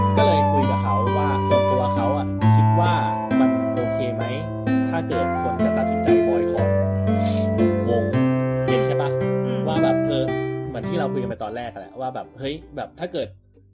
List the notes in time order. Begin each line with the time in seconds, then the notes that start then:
Already playing: G2 B5
0.17 D5 A5
0.62 D4 B5
0.85 C6
1.06 G4 B5
1.51 D5
1.96 D4
2.40 A2 A5
2.86 C5
3.30 C4 E5
3.77 E4
4.21 C5
4.67 C4
5.11 F2 F5
5.35 G5
5.59 A3 E5
5.83 F5
6.06 A3 F4 E5
6.32 C5
6.57 G2 D5
6.82 E5
7.07 A3 F5
7.34 E5
7.58 A3 F4 C5
7.87 D5
8.12 C3 C5
8.68 G4
9.21 G3
9.76 E4
10.28 G4
10.83 G3